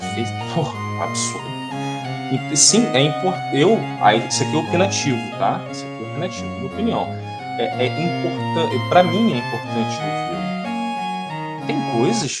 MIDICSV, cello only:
0, 0, Header, 1, 2, 480
1, 0, Start_track
1, 0, Key_signature, -5, "major"
1, 0, Tempo, 650759
1, 1262, Time_signature, 6, 3, 24, 8
1, 2704, Tempo, 672646
1, 5591, Key_signature, -5, "minor"
1, 6064, Tempo, 645161
1, 8929, End_track
2, 0, Start_track
2, 0, Title_t, "Cello"
2, 0, Program_c, 0, 42
2, 65, Note_on_c, 0, 44, 77
2, 298, Note_on_c, 0, 46, 74
2, 309, Note_off_c, 0, 44, 0
2, 537, Note_off_c, 0, 46, 0
2, 541, Note_on_c, 0, 44, 83
2, 773, Note_off_c, 0, 44, 0
2, 777, Note_on_c, 0, 46, 70
2, 1012, Note_off_c, 0, 46, 0
2, 1016, Note_on_c, 0, 48, 70
2, 1254, Note_off_c, 0, 48, 0
2, 1261, Note_on_c, 0, 49, 89
2, 1494, Note_off_c, 0, 49, 0
2, 1498, Note_on_c, 0, 48, 80
2, 1735, Note_off_c, 0, 48, 0
2, 1743, Note_on_c, 0, 49, 82
2, 1978, Note_off_c, 0, 49, 0
2, 1986, Note_on_c, 0, 51, 84
2, 2220, Note_off_c, 0, 51, 0
2, 2226, Note_on_c, 0, 49, 72
2, 2471, Note_on_c, 0, 48, 71
2, 2482, Note_off_c, 0, 49, 0
2, 2710, Note_on_c, 0, 49, 84
2, 2721, Note_off_c, 0, 48, 0
2, 2940, Note_off_c, 0, 49, 0
2, 2945, Note_on_c, 0, 48, 82
2, 3175, Note_off_c, 0, 48, 0
2, 3183, Note_on_c, 0, 46, 82
2, 3414, Note_off_c, 0, 46, 0
2, 3420, Note_on_c, 0, 44, 79
2, 3652, Note_off_c, 0, 44, 0
2, 3660, Note_on_c, 0, 46, 60
2, 3894, Note_off_c, 0, 46, 0
2, 3897, Note_on_c, 0, 48, 68
2, 4147, Note_on_c, 0, 49, 74
2, 4158, Note_off_c, 0, 48, 0
2, 4389, Note_off_c, 0, 49, 0
2, 4392, Note_on_c, 0, 46, 69
2, 4626, Note_off_c, 0, 46, 0
2, 4631, Note_on_c, 0, 42, 65
2, 4866, Note_off_c, 0, 42, 0
2, 4874, Note_on_c, 0, 41, 67
2, 5104, Note_off_c, 0, 41, 0
2, 5108, Note_on_c, 0, 44, 59
2, 5346, Note_off_c, 0, 44, 0
2, 5357, Note_on_c, 0, 48, 61
2, 5588, Note_off_c, 0, 48, 0
2, 5594, Note_on_c, 0, 46, 91
2, 5813, Note_off_c, 0, 46, 0
2, 5830, Note_on_c, 0, 48, 89
2, 6062, Note_on_c, 0, 46, 86
2, 6073, Note_off_c, 0, 48, 0
2, 6300, Note_off_c, 0, 46, 0
2, 6305, Note_on_c, 0, 45, 81
2, 6539, Note_off_c, 0, 45, 0
2, 6546, Note_on_c, 0, 46, 70
2, 6781, Note_off_c, 0, 46, 0
2, 6787, Note_on_c, 0, 48, 72
2, 7021, Note_off_c, 0, 48, 0
2, 7026, Note_on_c, 0, 46, 86
2, 7263, Note_off_c, 0, 46, 0
2, 7267, Note_on_c, 0, 51, 78
2, 7504, Note_off_c, 0, 51, 0
2, 7511, Note_on_c, 0, 54, 81
2, 7746, Note_off_c, 0, 54, 0
2, 7750, Note_on_c, 0, 58, 76
2, 7984, Note_off_c, 0, 58, 0
2, 7991, Note_on_c, 0, 54, 70
2, 8223, Note_off_c, 0, 54, 0
2, 8234, Note_on_c, 0, 51, 67
2, 8459, Note_off_c, 0, 51, 0
2, 8463, Note_on_c, 0, 49, 82
2, 8702, Note_on_c, 0, 48, 81
2, 8713, Note_off_c, 0, 49, 0
2, 8929, Note_off_c, 0, 48, 0
2, 8929, End_track
0, 0, End_of_file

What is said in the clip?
fez, porra, absurdo. Sim, é importante. Eu, aí, isso aqui é opinativo, tá? Isso aqui é opinativo, minha opinião. É, é importante, para mim é importante ouvi-lo. Tem coisas